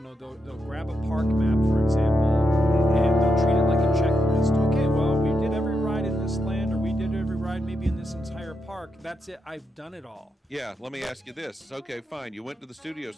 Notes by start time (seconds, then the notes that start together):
0.18 D2 A2 A3
1.33 D5
1.43 F4
2.49 F5
5.30 D3
7.59 G4 C5 E5
7.86 taiko